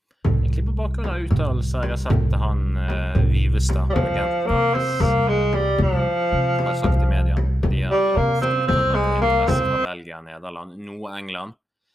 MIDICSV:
0, 0, Header, 1, 5, 480
1, 0, Start_track
1, 0, Tempo, 526778
1, 240, Time_signature, 7, 3, 24, 8
1, 8976, End_track
2, 0, Start_track
2, 0, Title_t, "Tenor saxophone"
2, 0, Program_c, 0, 66
2, 3553, Note_on_c, 0, 55, 55
2, 3586, Note_on_c, 0, 53, 75
2, 3599, Note_off_c, 0, 55, 0
2, 4073, Note_on_c, 0, 58, 82
2, 4087, Note_off_c, 0, 53, 0
2, 4324, Note_on_c, 0, 60, 73
2, 4337, Note_off_c, 0, 58, 0
2, 4569, Note_on_c, 0, 58, 78
2, 4583, Note_off_c, 0, 60, 0
2, 4811, Note_on_c, 0, 56, 73
2, 4825, Note_off_c, 0, 58, 0
2, 5056, Note_on_c, 0, 55, 73
2, 5070, Note_off_c, 0, 56, 0
2, 5289, Note_off_c, 0, 55, 0
2, 5301, Note_on_c, 0, 53, 73
2, 6694, Note_off_c, 0, 53, 0
2, 7202, Note_on_c, 0, 55, 74
2, 7442, Note_on_c, 0, 58, 80
2, 7456, Note_off_c, 0, 55, 0
2, 7660, Note_off_c, 0, 58, 0
2, 7665, Note_on_c, 0, 60, 78
2, 7895, Note_off_c, 0, 60, 0
2, 7907, Note_on_c, 0, 60, 84
2, 8153, Note_on_c, 0, 56, 71
2, 8167, Note_off_c, 0, 60, 0
2, 8390, Note_off_c, 0, 56, 0
2, 8395, Note_on_c, 0, 58, 81
2, 8638, Note_on_c, 0, 60, 89
2, 8652, Note_off_c, 0, 58, 0
2, 8976, Note_off_c, 0, 60, 0
2, 8976, End_track
3, 0, Start_track
3, 0, Title_t, "Upright bass"
3, 0, Program_c, 1, 32
3, 237, Note_on_c, 1, 36, 75
3, 1163, Note_off_c, 1, 36, 0
3, 1202, Note_on_c, 1, 36, 70
3, 1886, Note_off_c, 1, 36, 0
3, 1915, Note_on_c, 1, 36, 81
3, 2843, Note_off_c, 1, 36, 0
3, 2873, Note_on_c, 1, 36, 87
3, 3561, Note_off_c, 1, 36, 0
3, 3606, Note_on_c, 1, 36, 73
3, 3824, Note_off_c, 1, 36, 0
3, 4099, Note_on_c, 1, 48, 76
3, 4534, Note_off_c, 1, 48, 0
3, 4560, Note_on_c, 1, 36, 82
3, 5245, Note_off_c, 1, 36, 0
3, 5279, Note_on_c, 1, 36, 80
3, 5500, Note_off_c, 1, 36, 0
3, 5759, Note_on_c, 1, 48, 77
3, 6204, Note_off_c, 1, 48, 0
3, 6235, Note_on_c, 1, 36, 91
3, 6921, Note_off_c, 1, 36, 0
3, 6956, Note_on_c, 1, 36, 79
3, 7177, Note_off_c, 1, 36, 0
3, 7441, Note_on_c, 1, 48, 78
3, 7883, Note_off_c, 1, 48, 0
3, 7921, Note_on_c, 1, 36, 85
3, 8603, Note_off_c, 1, 36, 0
3, 8650, Note_on_c, 1, 36, 73
3, 8864, Note_off_c, 1, 36, 0
3, 8976, End_track
4, 0, Start_track
4, 0, Title_t, "Darbuka"
4, 230, Note_on_c, 9, 64, 65
4, 321, Note_off_c, 9, 64, 0
4, 957, Note_on_c, 9, 63, 54
4, 1048, Note_off_c, 9, 63, 0
4, 1193, Note_on_c, 9, 64, 72
4, 1284, Note_off_c, 9, 64, 0
4, 1314, Note_on_c, 9, 62, 21
4, 1405, Note_off_c, 9, 62, 0
4, 1665, Note_on_c, 9, 63, 61
4, 1756, Note_off_c, 9, 63, 0
4, 1910, Note_on_c, 9, 64, 70
4, 2001, Note_off_c, 9, 64, 0
4, 2629, Note_on_c, 9, 63, 56
4, 2720, Note_off_c, 9, 63, 0
4, 2875, Note_on_c, 9, 64, 77
4, 2966, Note_off_c, 9, 64, 0
4, 3000, Note_on_c, 9, 62, 22
4, 3091, Note_off_c, 9, 62, 0
4, 3361, Note_on_c, 9, 63, 55
4, 3452, Note_off_c, 9, 63, 0
4, 8976, End_track
5, 0, Start_track
5, 0, Title_t, "Frame drum"
5, 223, Note_on_c, 9, 64, 68
5, 314, Note_off_c, 9, 64, 0
5, 948, Note_on_c, 9, 64, 55
5, 1039, Note_off_c, 9, 64, 0
5, 1189, Note_on_c, 9, 64, 70
5, 1281, Note_off_c, 9, 64, 0
5, 1666, Note_on_c, 9, 64, 61
5, 1757, Note_off_c, 9, 64, 0
5, 1914, Note_on_c, 9, 64, 80
5, 2005, Note_off_c, 9, 64, 0
5, 2641, Note_on_c, 9, 64, 57
5, 2733, Note_off_c, 9, 64, 0
5, 2870, Note_on_c, 9, 64, 72
5, 2961, Note_off_c, 9, 64, 0
5, 3367, Note_on_c, 9, 64, 62
5, 3459, Note_off_c, 9, 64, 0
5, 3607, Note_on_c, 9, 64, 86
5, 3698, Note_off_c, 9, 64, 0
5, 4329, Note_on_c, 9, 64, 52
5, 4421, Note_off_c, 9, 64, 0
5, 4558, Note_on_c, 9, 64, 78
5, 4649, Note_off_c, 9, 64, 0
5, 5038, Note_on_c, 9, 64, 57
5, 5129, Note_off_c, 9, 64, 0
5, 5271, Note_on_c, 9, 64, 77
5, 5362, Note_off_c, 9, 64, 0
5, 6003, Note_on_c, 9, 64, 57
5, 6094, Note_off_c, 9, 64, 0
5, 6232, Note_on_c, 9, 64, 77
5, 6323, Note_off_c, 9, 64, 0
5, 6714, Note_on_c, 9, 64, 66
5, 6805, Note_off_c, 9, 64, 0
5, 6953, Note_on_c, 9, 64, 71
5, 7044, Note_off_c, 9, 64, 0
5, 7673, Note_on_c, 9, 64, 59
5, 7764, Note_off_c, 9, 64, 0
5, 7914, Note_on_c, 9, 64, 78
5, 8005, Note_off_c, 9, 64, 0
5, 8400, Note_on_c, 9, 64, 57
5, 8491, Note_off_c, 9, 64, 0
5, 8637, Note_on_c, 9, 64, 84
5, 8728, Note_off_c, 9, 64, 0
5, 8976, End_track
0, 0, End_of_file